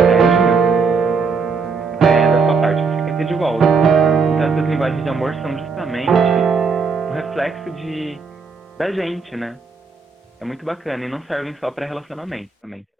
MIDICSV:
0, 0, Header, 1, 2, 480
1, 0, Start_track
1, 0, Key_signature, -1, "major"
1, 0, Tempo, 500000
1, 12119, End_track
2, 0, Start_track
2, 0, Title_t, "Grand piano"
2, 0, Program_c, 0, 0
2, 0, Control_c, 0, 64, 127
2, 0, Note_on_c, 0, 53, 74
2, 0, Note_on_c, 0, 65, 72
2, 0, Note_on_c, 0, 69, 72
2, 0, Note_on_c, 0, 70, 68
2, 0, Note_on_c, 0, 72, 73
2, 0, Note_on_c, 0, 74, 85
2, 136, Note_off_c, 0, 53, 0
2, 139, Note_off_c, 0, 65, 0
2, 140, Note_off_c, 0, 69, 0
2, 142, Note_off_c, 0, 70, 0
2, 145, Note_off_c, 0, 72, 0
2, 146, Note_off_c, 0, 74, 0
2, 185, Note_on_c, 0, 53, 86
2, 190, Note_on_c, 0, 65, 77
2, 193, Note_on_c, 0, 69, 80
2, 197, Note_on_c, 0, 70, 77
2, 201, Note_on_c, 0, 72, 78
2, 206, Note_on_c, 0, 74, 93
2, 1530, Note_off_c, 0, 53, 0
2, 1533, Note_off_c, 0, 65, 0
2, 1534, Note_off_c, 0, 69, 0
2, 1536, Note_off_c, 0, 70, 0
2, 1538, Note_off_c, 0, 72, 0
2, 1541, Note_off_c, 0, 74, 0
2, 1930, Note_on_c, 0, 51, 91
2, 1936, Note_on_c, 0, 63, 82
2, 1940, Note_on_c, 0, 65, 85
2, 1945, Control_c, 0, 64, 0
2, 1946, Note_on_c, 0, 67, 82
2, 1951, Note_on_c, 0, 74, 104
2, 2091, Control_c, 0, 64, 127
2, 3153, Note_off_c, 0, 51, 0
2, 3156, Note_off_c, 0, 63, 0
2, 3158, Note_off_c, 0, 65, 0
2, 3161, Note_off_c, 0, 67, 0
2, 3163, Note_off_c, 0, 74, 0
2, 3459, Note_on_c, 0, 51, 75
2, 3463, Note_on_c, 0, 63, 65
2, 3469, Note_on_c, 0, 65, 69
2, 3473, Note_on_c, 0, 67, 72
2, 3479, Note_on_c, 0, 74, 83
2, 3628, Note_off_c, 0, 51, 0
2, 3630, Note_off_c, 0, 63, 0
2, 3632, Note_off_c, 0, 65, 0
2, 3634, Note_off_c, 0, 67, 0
2, 3637, Note_off_c, 0, 74, 0
2, 3673, Note_on_c, 0, 51, 85
2, 3679, Note_on_c, 0, 63, 72
2, 3685, Note_on_c, 0, 65, 74
2, 3690, Note_on_c, 0, 67, 77
2, 3694, Note_on_c, 0, 75, 89
2, 5020, Note_off_c, 0, 51, 0
2, 5023, Note_off_c, 0, 63, 0
2, 5026, Note_off_c, 0, 65, 0
2, 5028, Note_off_c, 0, 67, 0
2, 5030, Note_off_c, 0, 75, 0
2, 5832, Note_on_c, 0, 53, 70
2, 5850, Note_on_c, 0, 65, 61
2, 5870, Note_on_c, 0, 67, 64
2, 5871, Control_c, 0, 64, 0
2, 5889, Note_on_c, 0, 69, 66
2, 5907, Note_on_c, 0, 76, 79
2, 6029, Control_c, 0, 64, 127
2, 9796, Note_off_c, 0, 53, 0
2, 9815, Note_off_c, 0, 65, 0
2, 9834, Note_off_c, 0, 67, 0
2, 9854, Note_off_c, 0, 69, 0
2, 9871, Note_off_c, 0, 76, 0
2, 11763, Control_c, 0, 64, 0
2, 12119, End_track
0, 0, End_of_file